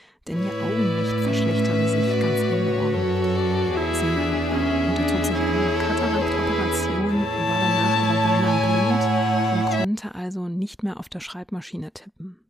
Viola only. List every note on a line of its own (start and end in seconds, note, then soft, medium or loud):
0.36 1.27 E4 soft
1.26 2.11 C#4 soft
2.11 3.78 F#4 soft
3.76 4.17 E4 soft
4.15 4.56 D4 soft
4.55 4.94 C#4 soft
4.95 5.34 D4 soft
5.34 6.20 E4 soft
6.22 6.93 E4 soft
7.15 9.70 E4 soft
9.75 9.85 E4 soft